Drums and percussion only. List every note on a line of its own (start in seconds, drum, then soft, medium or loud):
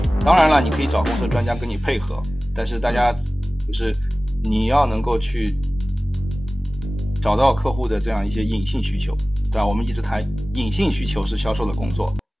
0.04 kick loud
0.04 closed hi-hat medium
0.04 closed hi-hat loud
0.21 kick medium
0.21 closed hi-hat medium
0.21 shaker medium
0.30 shaker soft
0.38 snare loud
0.38 closed hi-hat loud
0.38 closed hi-hat medium
0.46 cross-stick soft
0.46 snare medium
0.46 closed hi-hat soft
0.55 closed hi-hat medium
0.55 shaker medium
0.63 closed hi-hat soft
0.63 shaker soft
0.72 cross-stick soft
0.72 snare loud
0.72 closed hi-hat medium
0.80 snare soft
0.89 closed hi-hat medium
0.89 shaker medium
0.97 closed hi-hat soft
1.06 snare soft
1.06 snare medium
1.06 closed hi-hat medium
1.14 closed hi-hat medium
1.14 high tom medium
1.23 closed hi-hat medium
1.23 shaker medium
1.31 snare soft
1.31 closed hi-hat medium
1.31 closed hi-hat soft
1.31 mid tom medium
1.40 closed hi-hat medium
1.40 crash medium
1.57 closed hi-hat medium
1.74 closed hi-hat medium
1.82 closed hi-hat soft
1.91 closed hi-hat medium
2.08 closed hi-hat medium
2.24 closed hi-hat medium
2.41 closed hi-hat medium
2.58 closed hi-hat medium
2.67 closed hi-hat soft
2.75 closed hi-hat medium
2.92 closed hi-hat medium
3.09 closed hi-hat medium
3.18 closed hi-hat soft
3.26 closed hi-hat medium
3.43 closed hi-hat medium
3.60 closed hi-hat medium
3.77 closed hi-hat medium
3.94 closed hi-hat medium
4.02 closed hi-hat soft
4.11 closed hi-hat medium
4.28 closed hi-hat medium
4.45 closed hi-hat medium
4.53 closed hi-hat soft
4.62 closed hi-hat medium
4.79 closed hi-hat medium
4.96 closed hi-hat medium
5.13 closed hi-hat medium
5.29 closed hi-hat medium
5.38 closed hi-hat soft
5.47 closed hi-hat medium
5.63 closed hi-hat medium
5.80 closed hi-hat medium
5.89 closed hi-hat soft
5.97 closed hi-hat medium
6.14 closed hi-hat medium
6.31 closed hi-hat medium
6.48 closed hi-hat medium
6.65 closed hi-hat medium
6.74 closed hi-hat soft
6.82 closed hi-hat medium
6.99 closed hi-hat medium
7.16 closed hi-hat medium
7.24 closed hi-hat soft
7.33 closed hi-hat medium
7.50 closed hi-hat medium
7.67 closed hi-hat medium
7.84 closed hi-hat medium
8.01 closed hi-hat medium
8.09 closed hi-hat soft
8.18 closed hi-hat medium
8.35 closed hi-hat medium
8.52 closed hi-hat medium
8.60 closed hi-hat soft
8.69 closed hi-hat medium
8.86 closed hi-hat medium
9.03 closed hi-hat medium
9.19 closed hi-hat medium
9.36 closed hi-hat medium
9.45 closed hi-hat soft
9.53 closed hi-hat medium
9.70 closed hi-hat medium
9.87 closed hi-hat medium
9.96 closed hi-hat soft
10.04 closed hi-hat medium
10.21 closed hi-hat medium
10.38 closed hi-hat medium
10.55 closed hi-hat medium
10.72 closed hi-hat medium
10.80 closed hi-hat soft
10.89 closed hi-hat loud
11.06 closed hi-hat medium
11.23 closed hi-hat medium
11.31 closed hi-hat soft
11.40 closed hi-hat medium
11.48 closed hi-hat soft
11.57 closed hi-hat medium
11.74 closed hi-hat medium
11.82 closed hi-hat soft
11.90 closed hi-hat medium
12.07 closed hi-hat medium
12.16 closed hi-hat soft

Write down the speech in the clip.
当然了，你可以找公司的专家跟你配合，但是大家就是你要能够去找到客户的这样一些隐性需求，对吧？我们一直谈隐性需求是销售的工作，